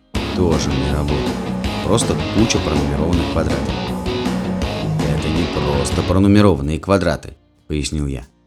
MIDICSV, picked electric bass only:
0, 0, Header, 1, 2, 480
1, 0, Start_track
1, 0, Tempo, 372671
1, 196, Time_signature, 4, 2, 24, 8
1, 10787, End_track
2, 0, Start_track
2, 0, Title_t, "Picked electric bass"
2, 0, Program_c, 0, 34
2, 198, Note_on_c, 0, 25, 82
2, 365, Note_off_c, 0, 25, 0
2, 451, Note_on_c, 0, 25, 78
2, 614, Note_off_c, 0, 25, 0
2, 658, Note_on_c, 0, 34, 92
2, 833, Note_off_c, 0, 34, 0
2, 920, Note_on_c, 0, 35, 80
2, 1087, Note_off_c, 0, 35, 0
2, 1156, Note_on_c, 0, 35, 85
2, 1325, Note_off_c, 0, 35, 0
2, 1389, Note_on_c, 0, 32, 89
2, 1560, Note_off_c, 0, 32, 0
2, 1628, Note_on_c, 0, 35, 77
2, 1800, Note_off_c, 0, 35, 0
2, 1881, Note_on_c, 0, 35, 80
2, 2049, Note_off_c, 0, 35, 0
2, 2117, Note_on_c, 0, 32, 83
2, 2286, Note_off_c, 0, 32, 0
2, 2360, Note_on_c, 0, 32, 77
2, 2527, Note_off_c, 0, 32, 0
2, 2590, Note_on_c, 0, 32, 101
2, 2761, Note_off_c, 0, 32, 0
2, 2828, Note_on_c, 0, 32, 89
2, 2999, Note_off_c, 0, 32, 0
2, 3068, Note_on_c, 0, 30, 89
2, 3239, Note_off_c, 0, 30, 0
2, 3311, Note_on_c, 0, 30, 86
2, 3481, Note_off_c, 0, 30, 0
2, 3538, Note_on_c, 0, 30, 81
2, 3712, Note_off_c, 0, 30, 0
2, 3782, Note_on_c, 0, 36, 76
2, 3955, Note_off_c, 0, 36, 0
2, 4029, Note_on_c, 0, 25, 94
2, 4199, Note_off_c, 0, 25, 0
2, 4270, Note_on_c, 0, 25, 81
2, 4440, Note_off_c, 0, 25, 0
2, 4516, Note_on_c, 0, 25, 104
2, 4683, Note_off_c, 0, 25, 0
2, 4746, Note_on_c, 0, 35, 85
2, 4916, Note_off_c, 0, 35, 0
2, 4970, Note_on_c, 0, 35, 96
2, 5146, Note_off_c, 0, 35, 0
2, 5223, Note_on_c, 0, 32, 79
2, 5394, Note_off_c, 0, 32, 0
2, 5467, Note_on_c, 0, 35, 79
2, 5637, Note_off_c, 0, 35, 0
2, 5715, Note_on_c, 0, 30, 81
2, 5881, Note_off_c, 0, 30, 0
2, 5951, Note_on_c, 0, 32, 80
2, 6119, Note_off_c, 0, 32, 0
2, 6190, Note_on_c, 0, 32, 75
2, 6358, Note_off_c, 0, 32, 0
2, 6433, Note_on_c, 0, 32, 89
2, 6600, Note_off_c, 0, 32, 0
2, 6669, Note_on_c, 0, 32, 78
2, 6902, Note_off_c, 0, 32, 0
2, 6902, Note_on_c, 0, 30, 89
2, 7072, Note_off_c, 0, 30, 0
2, 7164, Note_on_c, 0, 34, 84
2, 7327, Note_off_c, 0, 34, 0
2, 7383, Note_on_c, 0, 35, 84
2, 7553, Note_off_c, 0, 35, 0
2, 7624, Note_on_c, 0, 25, 83
2, 7849, Note_off_c, 0, 25, 0
2, 10787, End_track
0, 0, End_of_file